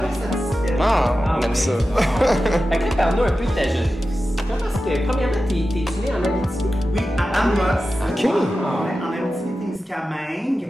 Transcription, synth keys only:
Already playing: F#3 A#3 C#4 D#4 G#4
0.30 F#3 A#3 C#4 D#4 G#4
0.50 F#3 A#3 C#4 D#4 A#4
1.04 F#3 A#3 C4 D#4 A#4
1.12 C#4
2.16 F#3 B3 D4 E4 A4
2.73 F#3 B3 D4 E4 G#4
2.82 A4
3.46 F#3 B3 D4 E4 G#4
4.74 G3 B3 C#4 E4 A4
4.82 D4
6.22 G3 B3 D4 E4 A4
6.42 G3 B3 D4 E4 A4
6.97 G3 B3 D4 E4 G4
8.08 F#3 B3 C#4 D#4 G#4
9.18 F#3 B3 C#4 D#4 B4

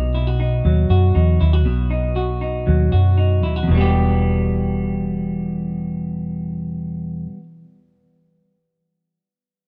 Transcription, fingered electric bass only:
Already playing: B1
0.65 D#2
0.90 F#2
1.16 E2
1.41 D#2
1.67 B1
2.68 D#2
2.93 F#2
3.44 D#2
3.69 E1

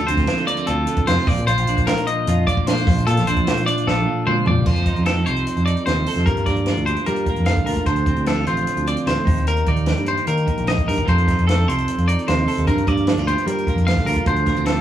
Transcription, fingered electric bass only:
0.09 D2
0.68 D2
1.07 F2
1.27 A#1
1.38 A#2
1.47 A#1
1.57 A#1
1.68 A#1
2.27 F2
2.87 A#1
3.07 A#2
3.18 A#1
3.28 A#1
3.87 A#1
4.26 A#2
4.46 F2
4.58 C2
4.66 F2
4.98 F2
5.28 C2
5.57 F2
5.87 D#2
6.16 F2
6.26 G2
6.47 G2
6.77 D2
7.08 G3
7.38 F2
7.68 D2
7.86 D2
8.17 D2
8.47 A1
8.77 D2
9.07 D2
9.27 D#2
9.67 D#2
9.98 G2
10.27 D#3
10.58 A#1
10.89 G2
11.08 F2
11.38 F2
11.68 C2
11.98 F2
12.28 D#2
12.57 D#2
12.67 G2
12.88 G2
13.17 D2
13.46 G3
13.75 F2
14.05 D2
14.26 D2
14.57 D2

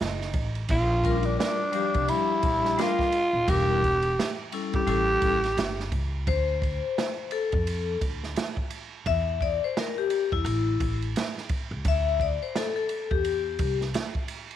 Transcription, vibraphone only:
1.03 G3 C#4 F4 A#4
1.11 D4
1.72 F3 G3 D4 G4
2.78 G3 D4 F4 A#4
3.47 G3 D4 E4 A#4
4.52 G3 C#4 E4 A4
4.87 G3 C#4 E4 A4
6.27 C5
7.32 A4
9.07 E5
9.42 D5
9.64 C5
9.78 A#4
9.98 G4
10.33 E4
11.88 E5
12.22 D5
12.43 C5
12.57 A4
12.76 A4
13.11 G4

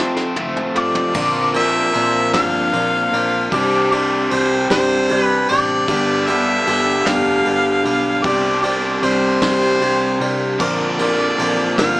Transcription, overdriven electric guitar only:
Already playing: F2 A3 C4
0.36 A3
0.75 F3
1.13 A#2 F3 A#3 D4 F4
3.51 C3 G3 C4 D4 G4
5.88 G2 D3 G3 B3 D4 G4
8.22 C3 G3 C4 D4 G4
10.58 A#2 D3 F3 A#3 D4 A#4

